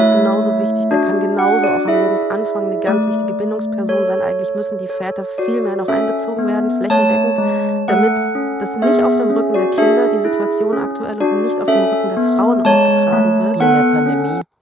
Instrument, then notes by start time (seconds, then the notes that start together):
handbells
Already playing: A3 E4 C#5 E5
0.91 D4 F#4 D5
1.39 F#5
1.64 D5
1.88 E4 G#4 D5 E5
2.87 A3 D5
3.89 A4 C#5
4.89 A4 C#5
5.38 F#4 D5
5.88 C#4 A4 E5
6.39 B3
6.90 A3 C#5 A5
7.38 G#3
7.88 A3 A4 F#5
8.35 C#4
8.82 B3 G#4 E5
9.30 C#4
9.54 F#4 D5
9.78 D4 G#4 E5
10.25 E4
10.73 C#4
11.20 D4 F#4 D5
11.68 C#4 A4 E5
12.17 B3
12.65 G#3 C#5 A5
13.13 A3
13.60 B3 A4 F#5
14.06 C#4